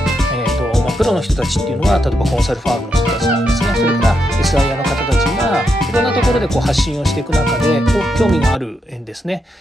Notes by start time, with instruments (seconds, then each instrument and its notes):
Already playing: upright bass F1
0.06 clean electric guitar C5, snare
0.19 clean electric guitar D5, kick, snare, low agogo, shekere
0.46 upright bass C2, steel-string acoustic guitar D4 A4, snare, low agogo, shekere
0.50 steel-string acoustic guitar C4
0.74 upright bass G1, steel-string acoustic guitar A#3 D4 A4, muted steel-string acoustic guitar stroke, kick, muted conga, high conga, shekere
0.88 snare, low agogo
1.01 upright bass G2, steel-string acoustic guitar A#3 D4 A4, snare, muted conga, shekere
1.17 shekere
1.30 kick, muted conga, high conga, shekere
1.42 upright bass E1, snare, low agogo
1.56 upright bass G2, steel-string acoustic guitar A#3 D4 A4, high conga, shekere
1.83 upright bass C2, steel-string acoustic guitar C4 E4 G4, muted steel-string acoustic guitar stroke, kick, snare, muted conga, low agogo, shekere
2.10 upright bass C2, steel-string acoustic guitar C4 E4 G4
2.25 snare
2.38 kick, snare, low agogo, shekere
2.65 upright bass G2, steel-string acoustic guitar C4 E4 G4, snare, low agogo
2.69 shekere
2.92 upright bass A#1, steel-string acoustic guitar F3 A#3 D4 A#4, clean electric guitar D5, kick, muted conga, shekere
3.05 clean electric guitar E5, snare, low agogo
3.20 upright bass A#2, steel-string acoustic guitar A#3 D4 A#4, clean electric guitar G5, muted conga, high conga, shekere
3.33 clean electric guitar E5, shekere
3.46 clean electric guitar D5, kick, muted conga, high conga, shekere
3.60 upright bass G1, clean electric guitar F4, snare, low agogo
3.74 upright bass A#2, steel-string acoustic guitar D4 A#4, clean electric guitar A#4, shekere
3.78 steel-string acoustic guitar A#3
3.88 clean electric guitar D5
4.01 upright bass F1, steel-string acoustic guitar F3 C4 D4 A4, clean electric guitar C5, kick, snare, low agogo, shekere
4.16 clean electric guitar A4
4.29 upright bass F1, steel-string acoustic guitar C4 D4 A4, clean electric guitar F4, shekere
4.44 clean electric guitar G4, snare
4.57 clean electric guitar A4, kick, snare, low agogo, shekere
4.71 clean electric guitar C4
4.84 upright bass C2, steel-string acoustic guitar C4 D4 A4, clean electric guitar F4, snare, low agogo, shekere
4.98 clean electric guitar A4
5.12 upright bass G1, steel-string acoustic guitar G3 A#3 D4 A4, clean electric guitar A#4, kick, muted conga, high conga, shekere
5.26 clean electric guitar G4, snare, low agogo
5.39 upright bass G2, steel-string acoustic guitar A#3 D4, clean electric guitar E4, muted steel-string acoustic guitar stroke, muted conga, shekere
5.54 clean electric guitar F4, shekere
5.67 clean electric guitar G4, kick, muted conga, high conga, shekere
5.81 upright bass E1, muted clean electric guitar stroke, snare, low agogo
5.94 upright bass G2, clean electric guitar D4, steel-string acoustic guitar A4, high conga, shekere
5.98 steel-string acoustic guitar A#3
6.08 clean electric guitar G4
6.21 upright bass C2, steel-string acoustic guitar G3 C4 E4 G4, clean electric guitar E4, kick, snare, low agogo, shekere
6.36 muted clean electric guitar stroke
6.50 upright bass C2, steel-string acoustic guitar C4 E4, low conga, shekere
6.65 snare, shekere
6.78 kick, snare, low agogo, shekere
6.93 shekere
7.03 upright bass G2, steel-string acoustic guitar C4 E4 G4, snare, low agogo, shekere
7.30 upright bass A#1, steel-string acoustic guitar F3 A#3 D4, clean electric guitar A#4, kick, muted conga, shekere
7.47 snare, low agogo, shekere
7.57 upright bass A#2, steel-string acoustic guitar A#3 D4, clean electric guitar D5, snare, muted conga, high conga
7.62 shekere
7.87 trumpet A#4, kick, snare, muted conga, high conga, low conga, shekere
8.01 upright bass G1, high conga, low agogo, shekere
8.14 upright bass A#2, steel-string acoustic guitar A#3 D4, mid tom, low conga, shekere
8.29 floor tom, low conga, shekere
8.42 upright bass F2, steel-string acoustic guitar C4 D4 A4, trumpet A4, clean electric guitar A5, muted steel-string acoustic guitar stroke, kick, snare, muted conga, low agogo, shekere